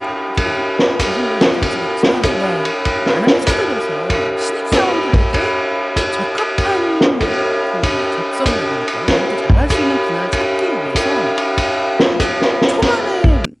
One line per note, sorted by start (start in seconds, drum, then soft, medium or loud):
0.37 kick soft
0.37 ride medium
0.79 snare soft
0.99 kick soft
0.99 hi-hat pedal soft
0.99 ride medium
1.41 snare medium
1.41 ride soft
1.62 kick soft
1.62 ride medium
2.03 snare medium
2.23 kick soft
2.23 hi-hat pedal medium
2.23 ride medium
2.65 ride soft
2.85 kick soft
2.85 ride medium
3.06 snare soft
3.27 snare soft
3.47 kick soft
3.47 hi-hat pedal medium
3.47 ride medium
4.10 kick soft
4.10 ride medium
4.72 kick soft
4.72 snare soft
4.72 hi-hat pedal medium
4.72 ride medium
5.13 kick soft
5.13 ride soft
5.34 kick soft
5.34 ride medium
5.96 kick soft
5.96 hi-hat pedal soft
5.96 ride medium
6.38 ride soft
6.58 kick soft
6.58 ride medium
7.01 snare medium
7.21 kick soft
7.21 hi-hat pedal medium
7.21 ride medium
7.83 kick soft
7.83 ride medium
8.46 kick soft
8.46 hi-hat pedal medium
8.46 ride medium
8.88 ride soft
9.08 kick soft
9.08 snare soft
9.08 ride medium
9.50 kick medium
9.70 kick soft
9.70 hi-hat pedal medium
9.70 ride medium
10.33 kick soft
10.33 ride medium
10.95 kick soft
10.95 hi-hat pedal medium
10.95 ride medium
11.38 ride soft
11.57 kick soft
11.57 ride medium
11.99 snare medium
12.20 kick soft
12.20 hi-hat pedal medium
12.20 ride medium
12.41 snare soft
12.61 snare soft
12.82 kick soft
12.82 snare soft
12.82 ride medium
13.24 kick medium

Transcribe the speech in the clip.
이제 방송국에 계셔서 아시겠지만 네. 많은 회사들에서 신입 사원들에게 적합한 그 적성이라고 할까요? 아니면 더 잘할 수 있는 분야를 찾기 위해서 어 초반에